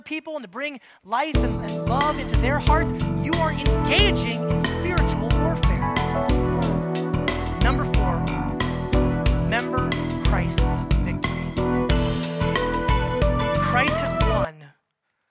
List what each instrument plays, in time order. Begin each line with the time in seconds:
1.34 slap bass E1, analog synth pad E3 B3 D4 A4, fm electric piano E3 B3 E4 A4 D5, kick, closed hi-hat
1.68 closed hi-hat
1.86 slap bass E1
2.01 slap bass E1, cross-stick, closed hi-hat
2.19 closed hi-hat
2.34 slap bass E1, analog polysynth D4 E4 A4, kick, closed hi-hat
2.67 slap bass E1, analog polysynth D4 E4 A4, kick, closed hi-hat
3.00 slap bass F#1, closed hi-hat
3.33 slap bass E1, cross-stick, closed hi-hat
3.66 slap bass E1, analog polysynth D4 E4 A4, kick, closed hi-hat
3.98 slap bass E1, fm electric piano E3 B3 E4 A4 D5, kick, closed hi-hat
4.32 closed hi-hat
4.50 slap bass E1
4.64 slap bass E1, cross-stick, closed hi-hat
4.98 slap bass E1, analog polysynth D4 E4 A4, kick, closed hi-hat
5.31 slap bass E1, analog polysynth D4 E4 A4, kick, closed hi-hat
5.63 slap bass F#1, fm electric piano A5 C#6, kick, closed hi-hat
5.82 fm electric piano G#5 B5
5.96 slap bass E1, fm electric piano F#5 A5, cross-stick, closed hi-hat
6.15 fm electric piano C#5 E5
6.28 slap bass E1, fm electric piano E3 B3 D4 F#4 D5, analog synth pad D4 F#4, analog polysynth D4 F#4 B4, kick, closed hi-hat
6.62 closed hi-hat
6.95 closed hi-hat
7.13 slap bass E1
7.28 slap bass E1, cross-stick, closed hi-hat
7.46 closed hi-hat
7.61 slap bass E1, analog polysynth D4 F#4 B4, kick, closed hi-hat
7.94 slap bass E1, analog polysynth D4 F#4 B4, kick, closed hi-hat
8.27 slap bass F#1, closed hi-hat
8.60 slap bass E1, cross-stick, closed hi-hat
8.92 slap bass E1, fm electric piano E3 B3 D4 F#4 D5, analog polysynth D4 F#4 B4, analog synth pad E4, kick, closed hi-hat
9.26 slap bass E1, kick, closed hi-hat
9.59 closed hi-hat
9.77 slap bass E1
9.92 slap bass E1, cross-stick, closed hi-hat
10.10 closed hi-hat
10.25 slap bass E1, analog polysynth D4 F#4 B4, kick, closed hi-hat
10.58 slap bass E1, analog polysynth D4 F#4 B4, kick, closed hi-hat
10.91 slap bass F#1, kick, closed hi-hat
11.24 slap bass E1, cross-stick, closed hi-hat
11.56 slap bass E1, fm electric piano B3 D4 F#4 D5, analog polysynth D4 F#4 B4, closed hi-hat
11.89 slap bass E1, fm electric piano E3 B3 E4 A4 D5, clean electric guitar D4 A4 B4, kick, crash
12.08 muted clean electric guitar stroke
12.22 muted clean electric guitar stroke, closed hi-hat
12.40 slap bass E1, clean electric guitar D4 A4 B4
12.56 slap bass E1, analog synth lead B4, cross-stick, closed hi-hat
12.74 muted clean electric guitar stroke, closed hi-hat
12.88 slap bass E1, clean electric guitar D4 A4 B4, kick, closed hi-hat
13.06 clean electric guitar D4 A4 B4
13.21 slap bass E1, analog synth lead D5, muted clean electric guitar stroke, kick, closed hi-hat
13.39 clean electric guitar D4 A4 B4
13.54 slap bass F#1, muted clean electric guitar stroke, closed hi-hat
13.73 muted clean electric guitar stroke
13.87 slap bass E1, analog synth lead E5, cross-stick, closed hi-hat
14.06 muted clean electric guitar stroke
14.20 slap bass E1, clean electric guitar D4 A4 B4, kick, closed hi-hat
14.34 analog synth lead D5, muted clean electric guitar stroke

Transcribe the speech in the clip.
people and to bring life and, and love into their hearts, you are engaging in spiritual warfare. And number four, remember Christ's victory. Christ has won